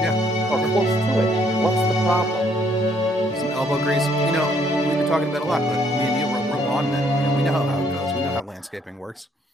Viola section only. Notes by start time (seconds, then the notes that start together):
Already playing: F#3 F#4
3.37 F#3 D4
5.50 G#3 D4
6.57 G#3 D4
7.76 F#3 C#4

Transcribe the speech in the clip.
Yeah, or yeah. close to it. What's the problem? Some elbow grease. You know, we've been talking about a lot, but me and you, we're, we're lawn men. You know, we know how it goes. We know how landscaping works.